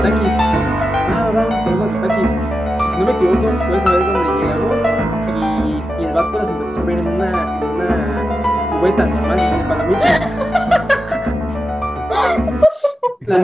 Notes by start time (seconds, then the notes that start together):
Already playing: D2
0.11 A3
0.25 F#5
0.39 A5
0.53 G1
0.67 B3
0.81 E5
0.94 G5
1.09 A1
1.22 A3
1.38 D5
1.51 F#5
1.66 A1
1.81 A3
1.94 C#5
2.10 E5
2.24 D2
2.37 A3
2.51 D5
2.66 F#5
2.80 D6
2.93 F#5
3.07 A4
3.21 F#4
3.33 D2
3.47 B3
3.60 E5
3.74 G5
3.86 E6
4.01 G5
4.15 B4
4.28 G4
4.42 G1
4.56 A#3
4.71 D5
4.84 E5
4.99 A1
5.13 A3
5.27 C#5
5.42 G5
5.58 D2
5.74 A3
5.89 D5
6.03 F#5
6.18 D6
6.33 F#5
6.48 A4
6.62 F#4
6.77 D2
6.92 A3
7.06 D5
7.19 F#5
7.34 D6
7.47 F#5
7.62 A4
7.75 F#4
7.90 D2
8.03 G#3
8.17 B4
8.30 F5
8.44 B5
8.58 F5
8.72 G#4
8.84 F4
8.98 D2
9.11 A3
9.24 D5
9.38 F#5
9.51 G1
9.65 B3
9.79 E5
9.94 G5
10.08 A1
10.23 A3
10.37 D5
10.52 F#5
10.67 A1
10.83 A3
10.96 C#5
11.11 E5
11.26 D2
11.41 A3
11.55 D5
11.69 F#5
11.82 D6
11.96 F#5
12.10 A4
12.24 F#4
12.38 D2
12.51 B3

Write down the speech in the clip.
taquis. Va, va, va, unas palomas de taquis. Y si no me equivoco, fue esa vez donde llegamos y, y el vato las empezó a servir en una, en una cubeta normal de palomitas. La-